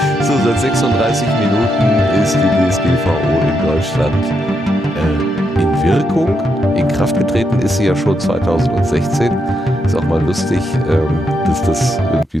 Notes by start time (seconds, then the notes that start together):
Already playing: A#3 D4 G4 D5 G5 A5
0.02 D3
0.20 D3 F5
0.38 G3
0.56 G2
0.73 C3
0.91 G2
1.09 D3
1.27 D3 E5
1.45 G3
1.63 G2
1.80 C3
1.98 G2
2.16 D3
2.34 D3
2.52 G3
2.70 G2
2.88 C3
3.05 G2
3.23 D3
3.41 D3
3.59 G3
3.77 G2
3.95 C3
4.13 G2
4.19 D5
4.30 D3
4.48 G3
4.66 G3
4.84 D3
5.02 F3
5.20 A#3
5.38 G3
5.55 G2 G5
5.73 D3
5.91 D3 F5
6.05 G5
6.09 G3
6.27 G2 E5
6.45 C3
6.63 G2 D5
6.80 D3
6.99 D3
7.16 G3
7.34 G2
7.52 C3
7.70 G2
7.88 D3
8.06 D3
8.24 G3
8.41 G2 F5
8.59 C3
8.77 G2
8.95 D3
9.13 D3 G5
9.31 G3
9.48 G2
9.66 C3
9.84 G2
10.02 D3
10.20 D3
10.38 G3
10.56 G2
10.73 C3
10.91 G2
11.09 D3
11.27 D3 G5
11.45 G3
11.63 G2 F5
11.81 C3
11.98 G2 E5
12.16 D3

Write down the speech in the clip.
So, seit 36 Minuten ist die DSGVO in Deutschland äh, in Wirkung. In Kraft getreten ist sie ja schon 2016. Ist auch mal lustig, ähm, dass das irgendwie